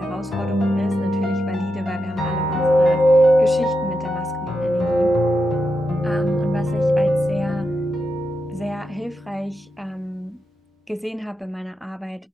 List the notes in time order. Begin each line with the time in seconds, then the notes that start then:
Already playing: C2 A#3 C4 A#4 C5 D6
0.02 D#4 D#5
0.31 G2 A5
0.60 A#3 F5
0.91 A#4
1.23 F5
1.54 A5
1.86 F5
2.17 D#2 A#5
2.52 C4 F#5
2.86 C5
3.24 F#5
3.62 A#5
4.05 F#5
4.47 A#1
4.80 F2
5.14 A#2
5.51 D3
5.89 F3
6.27 A#3
6.67 C4
7.07 D4
7.49 F4
7.93 A#4